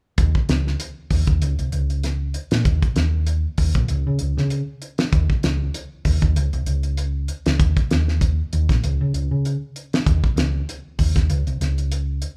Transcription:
0.18 D#2, kick, closed hi-hat
0.35 kick
0.49 C#2, snare, closed hi-hat
0.67 snare
0.80 closed hi-hat
1.10 D#2, kick, open hi-hat
1.27 D#2, kick, closed hi-hat
1.42 C#2, closed hi-hat
1.59 C2, closed hi-hat
1.72 C#2, closed hi-hat
1.90 closed hi-hat
2.04 snare, closed hi-hat
2.34 closed hi-hat
2.51 A#2, snare, closed hi-hat
2.65 D#2, kick, closed hi-hat
2.82 kick, closed hi-hat
2.96 D#2, snare, closed hi-hat
3.27 closed hi-hat
3.58 D#2, kick, open hi-hat
3.75 A#1, kick, closed hi-hat
3.88 C#2, closed hi-hat
4.07 C#3
4.19 C#2, closed hi-hat
4.37 C#3, snare
4.50 closed hi-hat
4.82 closed hi-hat
4.98 snare, closed hi-hat
5.12 D#2, kick, closed hi-hat
5.30 kick
5.43 C#2, snare, closed hi-hat
5.74 closed hi-hat
6.05 D#2, kick, open hi-hat
6.22 D#2, kick, closed hi-hat
6.36 C#2, closed hi-hat
6.53 C2, closed hi-hat
6.66 C#2, closed hi-hat
6.83 closed hi-hat
6.97 closed hi-hat
7.28 closed hi-hat
7.46 C#2, snare, closed hi-hat
7.59 D#2, kick, closed hi-hat
7.77 kick, closed hi-hat
7.91 D#2, snare, closed hi-hat
8.08 snare
8.21 kick, closed hi-hat
8.53 D#2, closed hi-hat
8.69 A#1, kick, snare, closed hi-hat
8.84 C#2, closed hi-hat
9.01 C#3
9.14 C#2, closed hi-hat
9.31 C#3
9.45 closed hi-hat
9.76 closed hi-hat
9.93 snare, closed hi-hat
10.06 D#2, kick, closed hi-hat
10.24 kick
10.36 C#2, snare, closed hi-hat
10.69 closed hi-hat
10.99 D#2, kick, open hi-hat
11.16 D#2, kick, snare, closed hi-hat
11.30 C#2, closed hi-hat
11.47 C2, closed hi-hat
11.61 C#2, snare, closed hi-hat
11.78 closed hi-hat
11.92 closed hi-hat
12.22 closed hi-hat

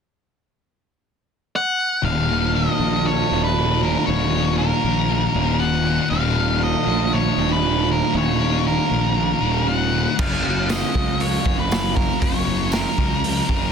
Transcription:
1.56 F#5
2.02 D#1 D#2 A#2 D#3 F#3 A#3 D#4 F5
2.29 A#2 D#3
2.54 D#2 A#2 D#3 D#5
2.79 A#1 A#2 D#3
3.04 D#2 A#2 D#3 C#5
3.30 D#1 A#2 D#3
3.44 B4
3.56 D#2 A#2 D#3
3.81 A#2 D#3 A#4
4.05 D#1 D#2 A#2 D#3 C#5
4.33 A#2 D#3
4.58 D#2 A#2 D#3 A#4
4.84 A#1 A#2 D#3
5.10 D#2 A#2 D#3
5.35 D#1 A#2 D#3
5.60 D#2 A#2 D#3 F#5
5.86 A#2 D#3
6.10 D#1 D#2 A#2 F#3 A#3 D#4 F5
6.14 D#3
6.37 A#2 D#3
6.62 D#2 A#2 D#3 D#5
6.87 A#1 A#2 D#3
7.11 D#2 A#2 D#3 C#5
7.37 D#1 A#2 D#3
7.52 B4
7.63 D#2 A#2 D#3
7.89 A#2 D#3 A#4
8.14 D#1 D#2 A#2 D#3 C#5
8.39 A#2 D#3
8.65 D#2 A#2 D#3 A#4
8.90 A#1 A#2 D#3
9.15 D#2 A#2 D#3
9.41 D#1 A#2 D#3
9.66 D#2 A#2 D#3 F#5
9.93 A#2 D#3
10.18 F#1 F#2 C#3 F#3 A#3 C#4 F#4 F5, kick, crash
10.33 snare
10.44 C#3 F#3
10.69 F#2 C#3 F#3 D#5, snare, open hi-hat, tambourine
10.93 C#2 C#3 F#3, kick
11.20 F#2 C#3 F#3 C#5, open hi-hat
11.44 F#1 C#3 F#3, kick
11.59 B4
11.70 F#2 C#3 F#3, snare, open hi-hat, tambourine
11.96 C#3 F#3 A#4, kick
12.21 F#1 F#2 C#3 F#3 C#5, kick, open hi-hat
12.46 C#3 F#3
12.71 F#2 C#3 F#3 A#4, snare, open hi-hat, tambourine
12.97 C#2 C#3 F#3, kick
13.21 F#2 C#3 F#3, open hi-hat
13.47 F#1 C#3 F#3, kick

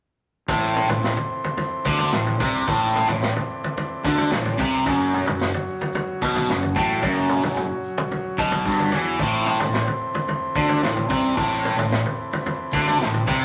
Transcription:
0.48 A1 A2 E3 C4 A4 C5, kick, floor tom
0.75 mid tom, tambourine
0.89 A1 A2, floor tom, mid tom, tambourine
1.03 snare, tambourine
1.17 floor tom, tambourine
1.44 floor tom, tambourine
1.57 floor tom, tambourine
1.85 D2 D3, kick, floor tom, tambourine
1.98 floor tom
2.12 A1 A2, snare, tambourine
2.26 floor tom
2.40 C2 C3, kick, floor tom, tambourine
2.67 A1 A2 D5, kick, floor tom
2.95 mid tom, tambourine
3.08 A1 A2, floor tom, mid tom, tambourine
3.22 snare, tambourine
3.36 floor tom
3.64 floor tom, tambourine
3.77 floor tom, tambourine
4.04 D2 D3, kick, floor tom, tambourine
4.18 floor tom
4.31 A1 A2, snare, tambourine
4.45 floor tom
4.58 C2 C3, kick, floor tom, tambourine
4.85 F#1 F#2 C#3 F#3 F#4 C#5, kick, floor tom
5.12 mid tom, tambourine
5.25 F#1 F#2, floor tom, mid tom, tambourine
5.39 snare, tambourine
5.52 floor tom, tambourine
5.79 floor tom, tambourine
5.93 floor tom, tambourine
6.22 B1 B2, kick, floor tom
6.36 floor tom
6.47 F#1 F#2, snare, tambourine
6.63 floor tom
6.75 A1 A2, kick, floor tom, tambourine
7.02 F#1 F#2, kick, floor tom, tambourine
7.16 tambourine
7.29 mid tom, tambourine
7.42 F#1 F#2, floor tom, mid tom, tambourine
7.56 mid tom, tambourine
7.84 tambourine
7.97 floor tom, mid tom, tambourine
8.11 floor tom, tambourine
8.38 B1 B2, kick, floor tom, tambourine
8.52 floor tom
8.65 G1 G2, kick, tambourine
8.79 floor tom, tambourine
8.92 E2 E3, floor tom, tambourine
9.19 A1 A2 E3 C4 A4 C5, kick, floor tom
9.46 mid tom, tambourine
9.60 A1 A2, floor tom, mid tom, tambourine
9.73 snare, tambourine
9.87 floor tom
10.14 floor tom, tambourine
10.27 floor tom, tambourine
10.55 D2 D3, kick, floor tom, tambourine
10.69 floor tom
10.82 A1 A2, snare, tambourine
10.97 floor tom
11.09 C2 C3, kick, floor tom, tambourine
11.36 A1 A2 B4, kick, floor tom
11.63 mid tom, tambourine
11.78 A1 A2, floor tom, mid tom, tambourine
11.91 snare, tambourine
12.05 floor tom, tambourine
12.31 floor tom, tambourine
12.45 floor tom, tambourine
12.71 D2 D3, kick, floor tom, tambourine
12.87 floor tom
13.00 A1 A2, snare, tambourine
13.14 floor tom
13.26 C2 C3, kick, floor tom, tambourine

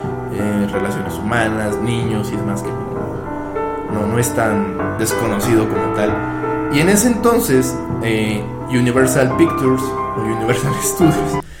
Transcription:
Already playing: B1 E4 G4
0.04 B2
0.39 B1
0.72 F#4 B4
1.05 E2
1.37 E4
1.71 G4
2.02 B2
2.33 E4
2.65 G4
2.96 F#1
3.25 D4
3.56 A4
3.88 F#2
4.19 D4
4.49 A4
4.79 G1
5.11 G4 B4
5.42 A1
5.75 E4 A4
6.08 B1
6.42 D#4 A4
6.79 E2
7.16 B3
7.52 E4
7.90 B2
8.24 B3
8.61 E4
8.96 C2 D#5
9.14 G4
9.30 G2 C6
9.47 D6
9.65 C6
9.82 G4
9.98 C6
10.16 G4
10.32 G5
10.49 G4
10.67 C6
10.83 G4
11.01 D2 F5
11.17 G4
11.33 D3 B5

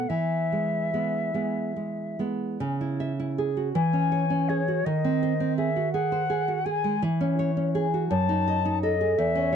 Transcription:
Already playing: F#5
0.09 E3 E5
0.52 G#3
0.94 G#3 B3
1.34 G#3 B3
1.76 G#3
2.19 G#3 B3
2.60 C#3
2.81 E4
3.00 E5
3.20 E4
3.38 G#4
3.57 F#4
3.75 E3 G#5
3.93 C#4
4.12 C#5
4.30 C#4
4.49 G#4 C#5
4.68 F#4
4.85 D#3 D#5
5.05 C4
5.23 C5
5.40 C4
5.57 G#4 E5
5.76 F#4
5.93 G#4 F#5
6.12 C5
6.30 G#4
6.48 F#4
6.65 G#4 G#5
6.84 G#3
7.02 E3
7.21 C#4
7.39 C#5
7.57 C#4
7.75 G#4
7.94 F#4
8.10 F#2 A5
8.29 D#4
8.48 D#5
8.65 D#4
8.82 A4 D#5
9.01 G#4
9.18 E2 E5
9.35 C#4

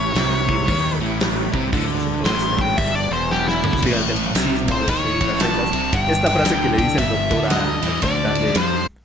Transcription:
Already playing: A1 A2 E4 G4 B4 C#5
0.14 C2 C3, snare, open hi-hat
0.49 kick
0.67 D#2 D#3, kick, open hi-hat
0.99 A1 A2
1.20 snare, open hi-hat
1.54 C2 C3, kick
1.73 D2 D3 B3 F#4 G#4 D5, kick, open hi-hat
2.24 A1 A2 C6, snare, open hi-hat
2.58 G5, kick
2.77 G1 G2 E5, kick, open hi-hat
2.95 D5
3.11 E1 E2 C5
3.31 G4, snare
3.47 E4, snare
3.62 D2 D3, mid tom
3.73 kick
3.82 A1 A2, kick, crash
4.16 ride
4.35 C2 C3, snare, ride
4.68 C5, kick, ride
4.87 D#2 D#3 C#5, kick, ride
5.21 A1 A2, kick, ride
5.40 A5, snare, ride
5.73 C2 C3, ride
5.93 G1 G2 G5, kick, ride
6.26 ride
6.44 D2 D3, snare, ride
6.78 G5, kick, ride
6.98 G1 G2 E5, kick, ride
7.30 D2 D3, kick, ride
7.50 D#5, snare, ride
7.82 E2 E3, ride
8.02 D2 D3 D5, kick, ride
8.35 ride
8.46 snare
8.55 F2 F3 C5, snare, ride

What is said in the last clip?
metido en, en- en, digamos en toda esta idea de pues diga, del fascismo de seguir las reglas. Esta frase que le dice el doctor al capitán de